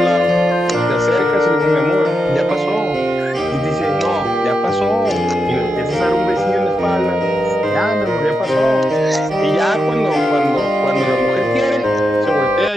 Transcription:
Already playing: F2 A3 D#4 F4 D5
0.28 F3
0.51 C5
0.68 A#3 D4 F4
0.72 A#2 D4 A#4
1.17 D3
1.60 D#3 D4
2.05 F3 D#4
2.49 D3 F4
2.94 C3
3.34 A#3 D#4 G4
3.38 D#2 D#5
3.81 G2 F5
4.04 G#5
4.24 A#2 G5
4.68 G2
5.05 A#3 D4 F4
5.09 F2 G#4 G#5
5.51 D2 G5
5.74 D#5
5.89 D#2 A#3 D#4 G4
5.93 D#2 A#4 F5
6.36 G2 G4
6.78 F2 A#4 D#5
7.21 G2
7.63 G#2 C5
8.06 A#2 A#4
8.43 C4 D#4 G4
8.48 C3 D#4 C5
8.90 D#3 D5
9.12 F5
9.31 G3 G4 D#5
9.74 D#3
10.11 B3 D4 G4 F5
10.15 D3 F4
10.56 G3 D#5
10.95 C4 D#4 G4
11.00 C3 D5
11.42 A#2
11.82 G#2 D#4 C5
12.25 G2 G4

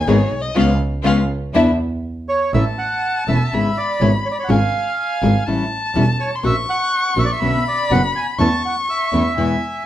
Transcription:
0.07 G#1 D#3 G#3 B3 D#4 G#4 C#5
0.31 B1
0.42 D#5
0.55 C#2 G#3 B3 C#4 F4 F5
1.03 C#2 G#3 B3 C#4 F4 F5
1.53 E2 B3 D4 E4 E5
2.29 C#5
2.53 A1 E3 A3 C#4 E4 E5 A5
2.79 F#5
3.28 E1 E3 A3 C#4 E4 E5
3.52 G#1 C#3 G#3 B3 E4 G#4 B5
3.77 D5
4.00 G#1 C#3 G#3 B3 E4 G#4 C#5
4.26 C#5
4.31 D5
4.39 C#5
4.44 F#5
4.49 G#1 C#3 G#3 C#4 F4 G#4 F5 G#5
4.97 G#5
5.22 G#1 C#3 G#3 C#4 F4 G#4
5.47 A1 E3 G3 C#4 E4 A5
5.95 E1 E3 G3 C#4 E4
6.20 C#5
6.35 C6
6.43 A#1 A#3 C#4 F#4 E5 C#6
6.70 F#5
7.16 A#1 A#3 C#4 F#4 E5
7.25 D5
7.32 E5
7.40 B1 B2 D3 B3 C#4 F#4 B5
7.68 D5
7.90 F#1 B2 D3 B3 C#4 F#4 F#5
8.16 G#5
8.39 E2 E3 A3 C#4 E4 A5 C#6
8.65 F#5
8.89 E5
9.12 E2 E3 A3 C#4 E4
9.37 E2 B2 E3 G#3 B3 E4 G#5

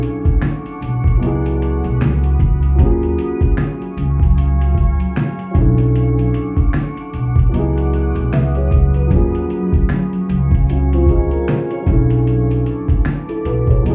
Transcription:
Already playing: F#3 C#4 D4 D#4 E4 G#4 A4 F#5 C#6 D6
0.03 closed hi-hat
0.25 kick, closed hi-hat
0.41 finger snap, snare, closed hi-hat
0.66 closed hi-hat
0.81 B1, closed hi-hat
1.04 kick, closed hi-hat
1.17 C#2 F#3 B3 F#4 B5 D#6
1.22 D#4 E4, closed hi-hat
1.27 G#4
1.46 closed hi-hat
1.62 closed hi-hat
1.84 B1, closed hi-hat
2.00 C#2, finger snap, snare, closed hi-hat
2.24 closed hi-hat
2.39 C#2, kick, closed hi-hat
2.63 closed hi-hat
2.75 D#2 F#3 A#3 F5 G#5 C#6, kick
2.79 C#4 F4, closed hi-hat
2.85 G#4
3.03 closed hi-hat
3.18 closed hi-hat
3.41 kick, closed hi-hat
3.57 finger snap, snare, closed hi-hat
3.82 closed hi-hat
3.97 C#2, closed hi-hat
4.20 kick, closed hi-hat
4.38 closed hi-hat
4.61 closed hi-hat
4.75 kick, closed hi-hat
5.00 closed hi-hat
5.16 finger snap, snare, closed hi-hat
5.39 closed hi-hat
5.51 B1 F#3 C#4 A4 F#5 D6, kick
5.56 D4 E4, closed hi-hat
5.61 A4
5.78 closed hi-hat
5.96 closed hi-hat
6.19 closed hi-hat
6.34 closed hi-hat
6.57 kick, closed hi-hat
6.73 finger snap, snare, closed hi-hat
6.97 closed hi-hat
7.13 B1, closed hi-hat
7.36 kick, closed hi-hat
7.49 C#2 F#3 B3 B5 D#6
7.54 D#4 E4, closed hi-hat
7.59 G#4
7.78 closed hi-hat
7.93 closed hi-hat
8.15 B1, closed hi-hat
8.31 C#2 B4 E5, finger snap, snare, closed hi-hat
8.55 G#4 C#5, closed hi-hat
8.71 C#2, kick, closed hi-hat
8.94 F#4 B4, closed hi-hat
9.06 F#3 A#3 F5 G#5 C#6, kick
9.11 D#2 C#4 F4, closed hi-hat
9.16 G#4
9.35 closed hi-hat
9.50 closed hi-hat
9.72 kick, closed hi-hat
9.89 finger snap, snare, closed hi-hat
10.13 closed hi-hat
10.29 C#2, closed hi-hat
10.51 kick, closed hi-hat
10.69 C#4 F#4, closed hi-hat
10.93 C4 F4, closed hi-hat
11.06 D#4 G#4, kick, closed hi-hat
11.31 F4 A#4, closed hi-hat
11.48 F#4 C5, finger snap, snare, closed hi-hat
11.71 G#4 C#5, closed hi-hat
11.83 B1 F#3 C#4 B4 A5 D6, kick
11.88 D4 E4, closed hi-hat
11.93 A4
12.10 closed hi-hat
12.27 closed hi-hat
12.51 closed hi-hat
12.66 closed hi-hat
12.88 kick, closed hi-hat
13.05 finger snap, snare, closed hi-hat
13.29 E4 A4, closed hi-hat
13.45 B1 F#4 B4, closed hi-hat
13.67 G#4 C#5, kick, closed hi-hat
13.80 C#2 F#3 B3 B4 G#5 D#6
13.85 D#4 E4, closed hi-hat
13.90 G#4

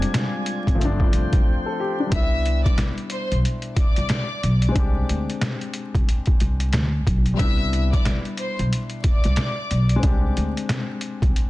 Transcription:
Already playing: G3 G#3 C4 D4 F4 D5 G#5
0.02 closed hi-hat
0.14 snare, closed hi-hat
0.46 closed hi-hat
0.67 G#1, kick, closed hi-hat
0.75 F3 A3
0.81 G1 C4 D4 C5 G5, closed hi-hat
1.00 kick
1.13 C2, closed hi-hat
1.33 kick, closed hi-hat
1.66 A4
1.80 G4
2.00 D4
2.06 G3 B3
2.12 C2 D4 E5 E6, kick, closed hi-hat
2.16 E4
2.46 closed hi-hat
2.64 D5 D6, kick, closed hi-hat
2.78 snare, closed hi-hat
2.98 closed hi-hat
3.10 C5 C6, closed hi-hat
3.32 B1, closed hi-hat
3.45 closed hi-hat
3.62 closed hi-hat
3.77 D5 D6, kick, closed hi-hat
3.96 C2, closed hi-hat
4.09 snare, closed hi-hat
4.43 B1, closed hi-hat
4.62 closed hi-hat
4.68 G#3 C4
4.75 C2 D4 G4, kick, closed hi-hat
5.09 D2, closed hi-hat
5.30 closed hi-hat
5.41 snare, closed hi-hat
5.61 closed hi-hat
5.74 closed hi-hat
5.95 C2, kick, closed hi-hat
6.09 closed hi-hat
6.26 kick, closed hi-hat
6.40 C2, closed hi-hat
6.60 closed hi-hat
6.73 D2, snare, closed hi-hat
7.07 B1, kick, closed hi-hat
7.26 closed hi-hat
7.34 G3 B3
7.38 C2 D4 E5 E6, kick, closed hi-hat
7.44 E4
7.73 closed hi-hat
7.93 D5 D6, kick, closed hi-hat
8.05 snare, closed hi-hat
8.25 closed hi-hat
8.37 C5 C6, closed hi-hat
8.59 B1, closed hi-hat
8.73 closed hi-hat
8.90 closed hi-hat
9.04 D5 D6, kick, closed hi-hat
9.24 C2, closed hi-hat
9.36 snare, closed hi-hat
9.71 B1, closed hi-hat
9.89 closed hi-hat
9.96 G#3 C4
10.03 C2 D4 G4, kick, closed hi-hat
10.37 D2, closed hi-hat
10.57 closed hi-hat
10.69 snare, closed hi-hat
11.01 closed hi-hat
11.22 C2, kick, closed hi-hat
11.36 closed hi-hat

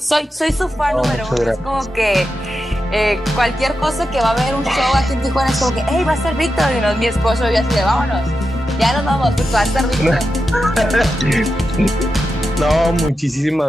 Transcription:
0.49 F1 E3 F3 C4 A4 E5
0.63 F3
0.77 A3
0.90 C4
1.04 E3, snare
1.18 F3
1.32 A3
1.46 C4
1.60 E3
1.74 F3
1.88 A3
2.01 C4
2.15 E3, snare
2.29 F3
2.43 A3
2.57 C4
2.71 F1 E3
2.85 F3
2.99 A3
3.13 C4
3.27 E3, snare
3.40 F3
3.54 A3
3.68 C4
3.82 E3
3.96 F3
4.10 A3
4.24 C4, snare
4.38 E3, snare
4.52 F3
4.65 A3
4.79 C4
4.93 C2 C3 E3 A#4
5.07 G3
5.21 A#3
5.35 C4
5.49 E3, snare
5.63 G3
5.77 A#3
5.90 C4
6.04 E3
6.18 G3
6.32 A#3
6.46 C4
6.60 E3, snare
6.74 G3
6.88 A#3
7.01 C4
7.15 C2 E3
7.29 G3
7.43 A#3
7.57 C4
7.71 E3, snare
7.85 G3
7.99 A#3
8.13 C4
8.27 E3
8.40 G3
8.54 A#3
8.68 C4, snare
8.82 E3, snare, high tom
8.96 G3, high tom
9.10 A#3, mid tom
9.24 C4, mid tom
9.38 F1 E3 F3 C4 E4 A4, kick, closed hi-hat, crash
9.52 F3, closed hi-hat
9.65 A3, closed hi-hat
9.79 C4, closed hi-hat
9.93 E3, kick, snare, closed hi-hat
10.07 F3, closed hi-hat
10.21 A3, closed hi-hat
10.35 C4, closed hi-hat
10.48 E3, kick, closed hi-hat
10.63 F3, closed hi-hat
10.76 A3, closed hi-hat
10.90 C4, closed hi-hat
11.04 E3, kick, snare, closed hi-hat
11.18 F3, closed hi-hat
11.32 A3, closed hi-hat
11.46 C4, closed hi-hat
11.60 F1 E3, kick, closed hi-hat
11.74 F3, closed hi-hat
11.88 A3, closed hi-hat
12.01 C4, closed hi-hat
12.15 E3, kick, snare, closed hi-hat
12.29 F3, closed hi-hat
12.43 A3, closed hi-hat
12.57 C4, closed hi-hat
12.71 E3, kick, closed hi-hat
12.85 F3, closed hi-hat
12.99 A3, closed hi-hat

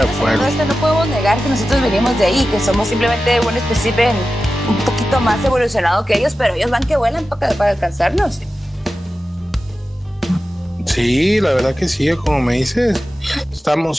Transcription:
0.02 G1 G2 D3 G3, kick, crash
0.36 crash
0.70 G#1 G#2 D#3 G#3, snare, crash
1.04 crash
1.38 crash
1.72 A#1 A#2 F3 A#3, kick, crash
2.06 snare, crash
2.40 G1 G2 D3 G3, kick, crash
2.57 snare
2.73 G#1 G#2 D#3 G#3, kick, crash
3.07 D#2 D#3 A#3 D#4, crash
3.42 snare, crash
3.76 G#1 G#2 D#3 G#3, kick, crash
4.10 crash
4.44 G1 G2 D3 G3, kick, crash
4.78 G#1 G#2 D#3 G#3, snare
5.12 G1 G2 D3 G3, mid tom
5.29 snare
5.46 G1, kick, open hi-hat
5.80 G1
6.14 D2, snare, open hi-hat
6.48 G1
6.66 snare
6.82 A#1, kick, open hi-hat
7.16 G1, snare
7.50 C#2, snare, open hi-hat
8.18 G1, kick, open hi-hat
8.86 F2, snare, open hi-hat
9.54 G1, kick, open hi-hat
10.22 F2, snare, open hi-hat
10.90 G1, kick, open hi-hat
11.24 G1
11.58 D2, snare, open hi-hat
11.92 G1
12.10 snare
12.26 A#1, kick, open hi-hat
12.61 G1, snare
12.94 C#2, snare, open hi-hat

